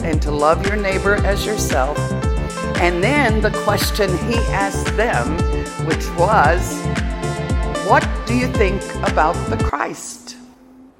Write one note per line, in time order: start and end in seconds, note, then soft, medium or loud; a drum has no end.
0.00 0.11 D3 medium
0.00 2.20 G3 medium
0.00 0.11 A#3 medium
0.00 0.12 A#3 loud
0.00 0.11 G4 medium
0.00 closed hi-hat soft
0.13 0.18 C3 medium
0.13 2.21 E3 medium
0.13 2.22 C4 medium
0.13 2.21 G4 medium
0.13 kick loud
0.13 closed hi-hat medium
0.26 0.36 C2 medium
0.26 closed hi-hat soft
0.39 0.48 G4 medium
0.39 open hi-hat loud
0.53 0.62 C2 medium
0.53 0.65 C3 medium
0.53 closed hi-hat soft
0.64 0.78 C4 medium
0.64 0.92 G4 medium
0.64 kick loud
0.64 clap loud
0.64 closed hi-hat medium
0.79 closed hi-hat soft
0.90 1.01 C2 loud
0.90 1.01 C3 medium
0.90 1.18 A4 medium
0.90 open hi-hat loud
1.05 1.14 G1 medium
1.05 1.18 G3 medium
1.05 closed hi-hat soft
1.17 1.24 C3 medium
1.17 1.99 G4 medium
1.17 kick loud
1.17 closed hi-hat medium
1.31 1.41 C2 medium
1.31 closed hi-hat soft
1.45 1.54 G4 medium
1.45 open hi-hat loud
1.58 1.67 C2 medium
1.58 1.70 C3 medium
1.58 closed hi-hat soft
1.71 1.83 C4 medium
1.71 kick loud
1.71 clap loud
1.71 closed hi-hat medium
1.84 closed hi-hat soft
1.95 2.07 C2 loud
1.95 2.06 C3 medium
1.95 2.21 C5 loud
1.95 open hi-hat loud
2.10 2.20 C2 medium
2.10 2.23 G3 loud
2.10 closed hi-hat soft
2.22 2.29 D3 medium
2.22 4.32 F3 medium
2.22 4.32 A3 medium
2.22 4.32 D4 medium
2.22 2.59 A4 loud
2.22 4.32 A4 medium
2.22 kick loud
2.22 closed hi-hat medium
2.37 2.46 D2 medium
2.37 closed hi-hat soft
2.50 2.59 A4 medium
2.50 open hi-hat loud
2.57 2.76 C5 loud
2.63 2.72 D2 medium
2.63 2.75 D3 medium
2.63 closed hi-hat soft
2.75 2.89 D4 medium
2.75 3.52 D5 loud
2.75 kick loud
2.75 clap loud
2.75 closed hi-hat medium
2.90 closed hi-hat soft
3.03 3.12 D2 loud
3.03 3.11 D3 medium
3.03 open hi-hat loud
3.16 3.25 D2 medium
3.16 3.28 A3 medium
3.16 closed hi-hat soft
3.29 3.34 D3 medium
3.29 kick loud
3.29 closed hi-hat medium
3.42 3.51 D2 medium
3.42 closed hi-hat soft
3.54 3.64 A4 medium
3.54 4.29 D5 loud
3.54 open hi-hat medium
3.68 3.78 A1 medium
3.68 3.81 D3 medium
3.68 closed hi-hat soft
3.81 3.94 D4 medium
3.81 kick loud
3.81 clap loud
3.81 closed hi-hat medium
3.95 closed hi-hat soft
4.08 4.17 D2 loud
4.08 4.17 D3 medium
4.08 open hi-hat loud
4.21 4.30 D2 medium
4.21 4.34 A3 loud
4.21 closed hi-hat soft
4.33 4.40 C3 medium
4.33 8.51 F3 medium
4.33 9.69 C4 medium
4.33 6.42 D4 medium
4.33 9.69 A4 medium
4.33 4.82 C5 loud
4.33 kick loud
4.33 closed hi-hat loud
4.33 crash loud
4.47 4.57 D2 medium
4.47 closed hi-hat soft
4.60 4.69 D4 medium
4.60 open hi-hat loud
4.74 4.83 D2 medium
4.74 4.86 C3 medium
4.74 closed hi-hat soft
4.85 4.99 A3 medium
4.85 5.35 A4 loud
4.85 kick loud
4.85 clap loud
4.85 closed hi-hat loud
5.00 closed hi-hat soft
5.13 5.22 D2 loud
5.13 5.22 C3 medium
5.13 open hi-hat loud
5.26 5.36 D1 medium
5.26 5.39 F3 loud
5.26 closed hi-hat soft
5.38 5.45 C3 medium
5.38 5.93 A4 loud
5.38 kick loud
5.38 closed hi-hat medium
5.53 5.62 D2 medium
5.53 closed hi-hat soft
5.66 5.75 D4 medium
5.66 open hi-hat loud
5.79 5.88 D2 medium
5.79 5.91 C3 medium
5.79 closed hi-hat soft
5.91 6.04 A3 medium
5.91 6.46 G4 loud
5.91 kick loud
5.91 clap loud
5.91 closed hi-hat loud
6.05 closed hi-hat soft
6.18 6.28 D2 loud
6.18 6.27 C3 medium
6.18 open hi-hat loud
6.31 6.41 D2 medium
6.31 6.44 F3 loud
6.31 closed hi-hat soft
6.44 6.50 C3 medium
6.44 7.21 F4 loud
6.44 8.53 E5 medium
6.44 kick loud
6.44 closed hi-hat medium
6.58 6.67 A1 medium
6.58 closed hi-hat soft
6.71 6.80 D4 medium
6.71 open hi-hat loud
6.84 6.93 D2 medium
6.84 6.97 C3 medium
6.84 closed hi-hat soft
6.97 7.10 A3 medium
6.97 kick loud
6.97 clap loud
6.97 closed hi-hat medium
7.10 closed hi-hat soft
7.22 7.33 D2 loud
7.22 7.32 C3 medium
7.22 7.72 F4 loud
7.22 open hi-hat loud
7.36 7.46 D2 medium
7.36 7.49 F3 loud
7.36 closed hi-hat soft
7.50 7.55 C3 medium
7.50 kick loud
7.50 closed hi-hat medium
7.63 7.72 D2 medium
7.63 closed hi-hat soft
7.75 7.85 D4 medium
7.75 8.50 D5 loud
7.75 open hi-hat loud
7.89 7.99 D2 medium
7.89 8.02 C3 medium
7.89 closed hi-hat soft
8.02 8.15 A3 medium
8.02 kick loud
8.02 clap loud
8.02 closed hi-hat loud
8.16 closed hi-hat soft
8.29 8.38 C2 loud
8.29 8.38 C3 medium
8.29 open hi-hat loud
8.42 8.51 C2 medium
8.42 8.54 F3 loud
8.42 closed hi-hat soft
8.54 8.60 C3 medium
8.54 9.69 E3 medium
8.54 9.69 A3 medium
8.54 9.03 C5 loud
8.54 kick loud
8.54 closed hi-hat medium
8.68 8.78 C2 medium
8.68 closed hi-hat soft
8.81 8.90 A4 medium
8.81 open hi-hat loud
8.94 9.04 C2 medium
8.94 9.07 C3 medium
8.94 closed hi-hat soft
9.07 9.20 C4 medium
9.07 9.58 A4 loud
9.07 kick loud
9.07 clap loud
9.07 closed hi-hat medium
9.21 closed hi-hat soft
9.34 9.43 C2 loud
9.34 9.43 C3 medium
9.34 open hi-hat loud
9.47 9.57 G1 medium
9.47 9.60 A3 medium
9.47 closed hi-hat soft
9.59 9.66 C3 medium
9.59 9.69 A4 loud
9.59 kick loud
9.59 closed hi-hat medium